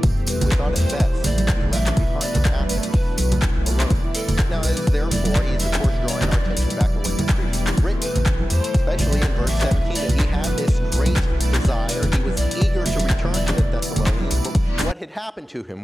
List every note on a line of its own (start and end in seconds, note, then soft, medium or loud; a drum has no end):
0.03 0.13 A1 loud
0.03 0.16 E3 medium
0.03 1.95 G3 medium
0.03 0.73 A3 medium
0.03 3.87 A3 medium
0.03 0.73 C4 medium
0.03 1.95 E4 medium
0.03 0.73 G4 medium
0.03 1.95 A4 medium
0.03 kick loud
0.03 closed hi-hat medium
0.03 tambourine soft
0.03 sub drop medium
0.03 low conga loud
0.17 0.27 B2 loud
0.27 0.40 G3 medium
0.27 0.78 B4 loud
0.27 open hi-hat loud
0.27 tambourine loud
0.41 0.70 A1 medium
0.41 0.47 E3 loud
0.41 closed hi-hat soft
0.41 tambourine medium
0.41 low conga loud
0.52 kick loud
0.52 clap loud
0.52 closed hi-hat medium
0.66 0.76 E4 medium
0.66 high conga medium
0.76 0.85 E2 medium
0.76 1.70 A3 medium
0.76 1.70 G4 medium
0.76 1.70 C5 medium
0.76 1.26 C5 loud
0.76 open hi-hat loud
0.76 tambourine loud
0.89 closed hi-hat soft
0.89 tambourine medium
1.00 1.08 E3 loud
1.00 kick loud
1.00 closed hi-hat medium
1.00 tambourine soft
1.14 1.24 E4 loud
1.24 1.55 A1 medium
1.24 1.32 A3 medium
1.24 1.74 D5 loud
1.24 open hi-hat loud
1.24 tambourine loud
1.24 high conga medium
1.24 low conga loud
1.38 closed hi-hat soft
1.38 tambourine medium
1.38 high conga loud
1.48 1.61 E3 medium
1.48 kick loud
1.48 clap loud
1.48 closed hi-hat medium
1.62 1.91 A1 medium
1.62 1.72 B2 loud
1.62 low conga medium
1.73 1.85 G3 medium
1.73 1.94 A3 medium
1.73 1.94 G4 medium
1.73 1.94 D5 loud
1.73 2.22 E5 loud
1.73 open hi-hat loud
1.73 tambourine medium
1.73 high conga medium
1.86 1.92 E3 loud
1.86 clap medium
1.86 closed hi-hat soft
1.86 tambourine soft
1.97 2.06 B1 loud
1.97 2.67 A3 medium
1.97 2.09 B3 medium
1.97 3.89 B3 medium
1.97 2.67 D4 medium
1.97 3.89 D4 medium
1.97 3.89 F#4 medium
1.97 2.67 B4 medium
1.97 7.74 B4 medium
1.97 kick loud
1.97 closed hi-hat medium
1.97 tambourine soft
1.97 low conga loud
2.11 2.21 E4 medium
2.21 2.69 D5 loud
2.21 open hi-hat loud
2.21 tambourine loud
2.35 2.64 B1 loud
2.35 closed hi-hat soft
2.35 tambourine medium
2.35 low conga loud
2.45 kick loud
2.45 clap medium
2.45 closed hi-hat medium
2.45 tambourine soft
2.59 2.69 E4 loud
2.59 high conga loud
2.69 2.79 F#1 medium
2.69 3.64 A3 medium
2.69 2.77 A3 medium
2.69 3.64 D4 medium
2.69 2.75 B4 medium
2.69 3.64 B4 medium
2.69 open hi-hat loud
2.69 tambourine loud
2.83 closed hi-hat soft
2.83 tambourine medium
2.93 3.06 E3 medium
2.93 3.62 B4 medium
2.93 kick loud
2.93 closed hi-hat medium
2.93 high conga medium
3.07 3.17 B2 loud
3.18 3.49 B1 medium
3.18 3.30 F#3 medium
3.18 open hi-hat loud
3.18 tambourine medium
3.18 high conga medium
3.31 3.37 E3 loud
3.31 closed hi-hat soft
3.31 tambourine medium
3.31 high conga medium
3.31 low conga loud
3.42 3.55 B3 medium
3.42 kick loud
3.42 clap loud
3.42 closed hi-hat medium
3.56 3.85 B1 medium
3.56 3.66 E4 medium
3.66 3.88 A3 medium
3.66 3.88 D4 medium
3.66 3.88 D5 loud
3.66 open hi-hat loud
3.66 tambourine medium
3.80 clap loud
3.80 closed hi-hat soft
3.80 tambourine medium
3.90 4.00 E1 loud
3.90 3.98 E3 loud
3.90 4.61 G3 medium
3.90 9.67 G3 medium
3.90 7.74 B3 medium
3.90 7.74 D4 medium
3.90 4.61 E4 medium
3.90 9.67 E4 medium
3.90 4.61 D5 medium
3.90 kick loud
3.90 closed hi-hat medium
3.90 tambourine soft
3.90 low conga loud
4.04 4.14 E4 loud
4.15 4.22 A3 medium
4.15 4.60 A4 medium
4.15 open hi-hat loud
4.15 tambourine loud
4.28 4.57 E1 loud
4.28 closed hi-hat soft
4.28 tambourine medium
4.28 low conga loud
4.39 4.51 E3 medium
4.39 kick loud
4.39 clap loud
4.39 closed hi-hat medium
4.53 4.63 B2 loud
4.53 high conga medium
4.63 4.72 B1 loud
4.63 5.57 G3 medium
4.63 4.76 G3 medium
4.63 5.57 E4 medium
4.63 5.13 B4 loud
4.63 5.57 D5 medium
4.63 open hi-hat medium
4.63 tambourine loud
4.77 4.83 E3 loud
4.77 closed hi-hat soft
4.77 tambourine medium
4.87 kick loud
4.87 closed hi-hat medium
4.87 tambourine soft
5.01 5.11 E4 medium
5.11 5.42 E1 medium
5.11 5.61 D5 loud
5.11 open hi-hat loud
5.11 tambourine loud
5.11 high conga medium
5.11 low conga loud
5.25 closed hi-hat soft
5.25 tambourine medium
5.25 high conga loud
5.35 5.43 E3 loud
5.35 kick loud
5.35 clap loud
5.35 closed hi-hat medium
5.35 tambourine soft
5.49 5.78 E1 medium
5.49 5.59 E4 loud
5.49 low conga loud
5.59 5.81 G3 medium
5.59 5.67 A3 medium
5.59 5.81 E4 medium
5.59 5.81 E5 loud
5.59 5.73 E5 loud
5.59 open hi-hat medium
5.59 tambourine loud
5.59 high conga medium
5.74 6.10 E5 loud
5.74 clap loud
5.74 closed hi-hat soft
5.74 tambourine medium
5.84 5.93 E1 loud
5.84 5.96 E3 medium
5.84 6.54 G3 medium
5.84 6.54 E4 medium
5.84 6.54 D5 medium
5.84 kick loud
5.84 closed hi-hat medium
5.84 tambourine soft
5.84 low conga loud
5.98 6.08 B2 loud
6.08 6.21 G3 medium
6.08 7.05 D5 loud
6.08 open hi-hat medium
6.08 tambourine medium
6.21 6.51 E1 loud
6.21 6.28 E3 loud
6.21 clap medium
6.21 closed hi-hat soft
6.21 tambourine medium
6.21 low conga loud
6.31 6.45 B3 medium
6.31 kick loud
6.31 clap medium
6.31 closed hi-hat medium
6.31 tambourine soft
6.46 6.56 E4 medium
6.46 high conga medium
6.56 6.66 B1 medium
6.56 7.03 G3 medium
6.56 7.03 E4 medium
6.56 7.03 D5 medium
6.56 open hi-hat medium
6.56 tambourine medium
6.70 closed hi-hat soft
6.70 tambourine medium
6.81 6.88 E3 loud
6.81 kick loud
6.81 closed hi-hat medium
6.81 tambourine soft
6.81 high conga medium
6.95 7.05 E4 loud
7.04 7.14 E1 medium
7.04 7.27 G3 medium
7.04 7.13 A3 medium
7.04 7.27 E4 medium
7.04 7.27 D5 medium
7.04 open hi-hat medium
7.04 tambourine loud
7.04 high conga medium
7.19 closed hi-hat soft
7.19 tambourine medium
7.19 high conga loud
7.19 low conga medium
7.29 7.42 E3 medium
7.29 7.75 G3 medium
7.29 7.75 E4 medium
7.29 7.75 D5 loud
7.29 kick loud
7.29 clap loud
7.29 closed hi-hat medium
7.43 7.72 E1 medium
7.43 7.53 B2 loud
7.43 high conga medium
7.53 7.66 G3 medium
7.53 open hi-hat medium
7.53 tambourine medium
7.67 7.73 E3 loud
7.67 clap medium
7.67 closed hi-hat soft
7.67 tambourine medium
7.77 7.87 A1 medium
7.77 8.48 A3 medium
7.77 11.61 A3 medium
7.77 7.90 B3 medium
7.77 8.48 C4 medium
7.77 8.48 G4 medium
7.77 9.69 A4 medium
7.77 kick loud
7.77 closed hi-hat medium
7.77 tambourine soft
7.77 low conga loud
7.91 8.01 E4 medium
8.02 8.52 B4 loud
8.02 open hi-hat medium
8.02 tambourine loud
8.15 8.45 A1 loud
8.15 closed hi-hat soft
8.15 tambourine medium
8.15 low conga medium
8.26 8.33 E3 loud
8.26 kick loud
8.26 clap loud
8.26 closed hi-hat medium
8.39 8.50 E4 loud
8.39 high conga medium
8.50 8.59 E2 medium
8.50 8.58 A3 medium
8.50 9.44 A3 medium
8.50 9.45 G4 medium
8.50 9.45 C5 medium
8.50 9.00 C5 loud
8.50 open hi-hat medium
8.50 tambourine medium
8.64 closed hi-hat soft
8.64 tambourine medium
8.74 kick loud
8.74 closed hi-hat medium
8.74 tambourine soft
8.88 8.98 B2 loud
8.98 9.29 A1 medium
8.98 9.11 G3 medium
8.98 9.49 D5 loud
8.98 open hi-hat medium
8.98 tambourine medium
8.98 high conga medium
8.98 low conga loud
9.12 9.18 E3 loud
9.12 closed hi-hat soft
9.12 tambourine medium
9.12 high conga medium
9.23 kick loud
9.23 clap loud
9.23 closed hi-hat medium
9.37 9.66 A1 medium
9.37 9.46 E4 medium
9.37 low conga medium
9.46 9.69 A3 medium
9.46 9.69 G4 medium
9.46 9.69 D5 loud
9.46 9.95 E5 loud
9.46 open hi-hat medium
9.46 tambourine medium
9.46 high conga medium
9.60 clap medium
9.60 closed hi-hat soft
9.60 tambourine medium
9.71 9.80 B1 loud
9.71 9.79 E3 loud
9.71 10.41 A3 medium
9.71 11.63 B3 medium
9.71 10.41 D4 medium
9.71 14.92 D4 medium
9.71 11.63 F#4 medium
9.71 10.41 B4 medium
9.71 14.92 B4 loud
9.71 kick loud
9.71 closed hi-hat medium
9.71 tambourine soft
9.71 low conga medium
9.85 9.95 E4 loud
9.95 10.03 A3 medium
9.95 10.46 D5 loud
9.95 open hi-hat medium
9.95 tambourine medium
10.08 10.38 B1 loud
10.08 closed hi-hat soft
10.08 tambourine medium
10.08 low conga loud
10.20 10.32 E3 medium
10.20 kick loud
10.20 clap loud
10.20 closed hi-hat medium
10.33 10.43 B2 loud
10.33 high conga loud
10.44 10.53 F#1 medium
10.44 10.56 F#3 medium
10.44 11.38 A3 medium
10.44 11.38 D4 medium
10.44 11.38 B4 medium
10.44 10.67 B4 loud
10.44 open hi-hat medium
10.44 tambourine loud
10.57 10.63 E3 loud
10.57 closed hi-hat soft
10.57 tambourine medium
10.67 11.37 B4 medium
10.67 kick loud
10.67 closed hi-hat medium
10.67 tambourine soft
10.67 high conga medium
10.82 10.92 E4 medium
10.92 11.23 B1 medium
10.92 open hi-hat medium
10.92 tambourine medium
10.92 high conga medium
11.05 closed hi-hat soft
11.05 tambourine soft
11.05 high conga loud
11.05 low conga loud
11.16 11.24 E3 loud
11.16 kick loud
11.16 clap loud
11.16 closed hi-hat medium
11.30 11.59 B1 medium
11.30 11.40 E4 loud
11.40 11.62 A3 medium
11.40 11.48 A3 medium
11.40 11.62 D4 medium
11.40 11.62 D5 loud
11.40 open hi-hat medium
11.40 tambourine medium
11.54 clap medium
11.54 closed hi-hat soft
11.54 tambourine medium
11.64 11.74 E1 loud
11.64 11.77 E3 medium
11.64 12.35 G3 medium
11.64 14.92 G3 medium
11.64 14.92 B3 medium
11.64 12.35 E4 medium
11.64 14.92 E4 medium
11.64 12.35 D5 medium
11.64 11.90 D5 loud
11.64 kick loud
11.64 closed hi-hat medium
11.64 tambourine soft
11.64 low conga loud
11.78 11.88 B2 loud
11.89 12.01 G3 medium
11.89 12.39 B4 loud
11.89 open hi-hat medium
11.89 tambourine medium
12.02 12.32 E1 loud
12.02 12.08 E3 loud
12.02 closed hi-hat soft
12.02 tambourine soft
12.02 low conga loud
12.13 kick loud
12.13 clap loud
12.13 closed hi-hat medium
12.27 12.37 E4 medium
12.27 high conga medium
12.37 12.46 B1 medium
12.37 13.31 G3 medium
12.37 13.32 E4 medium
12.37 12.87 D5 loud
12.37 13.31 D5 medium
12.37 open hi-hat medium
12.37 tambourine medium
12.51 closed hi-hat soft
12.51 tambourine medium
12.61 12.69 E3 loud
12.61 kick loud
12.61 closed hi-hat medium
12.75 12.85 E4 loud
12.85 13.16 E1 medium
12.85 12.93 A3 medium
12.85 13.33 E5 loud
12.85 open hi-hat medium
12.85 tambourine medium
12.85 high conga medium
12.85 low conga loud
12.99 closed hi-hat soft
12.99 tambourine medium
12.99 high conga medium
13.10 13.22 E3 medium
13.10 kick loud
13.10 clap loud
13.10 closed hi-hat medium
13.24 13.53 E1 medium
13.24 13.33 B2 loud
13.24 low conga medium
13.34 13.56 G3 medium
13.34 13.46 G3 medium
13.34 13.56 E4 medium
13.34 13.79 D5 loud
13.34 13.56 E5 loud
13.34 open hi-hat medium
13.34 tambourine medium
13.34 high conga medium
13.48 13.53 E3 loud
13.48 clap medium
13.48 closed hi-hat soft
13.48 tambourine medium
13.58 13.67 E1 loud
13.58 14.28 G3 medium
13.58 14.28 E4 medium
13.58 14.28 D5 medium
13.58 kick loud
13.58 closed hi-hat medium
13.58 tambourine soft
13.58 low conga medium
13.72 13.82 E4 medium
13.82 open hi-hat medium
13.82 tambourine medium
13.96 14.25 E1 loud
13.96 closed hi-hat soft
13.96 tambourine soft
13.96 low conga loud
14.07 14.14 E3 loud
14.07 kick loud
14.07 clap loud
14.07 closed hi-hat medium
14.20 14.30 E4 loud
14.20 high conga medium
14.31 14.40 B1 medium
14.31 14.77 G3 medium
14.31 14.38 A3 medium
14.31 14.77 E4 medium
14.31 14.77 D5 loud
14.31 open hi-hat medium
14.31 tambourine loud
14.45 closed hi-hat soft
14.45 tambourine medium
14.55 14.67 E3 medium
14.55 kick loud
14.55 closed hi-hat medium
14.55 reverse cymbal medium
14.55 high conga medium
14.69 14.79 B2 loud
14.78 14.92 E1 medium
14.78 14.92 G3 medium
14.78 14.92 E4 medium
14.78 14.92 D5 medium
14.78 clap medium
14.78 open hi-hat medium
14.78 tambourine medium
14.78 high conga medium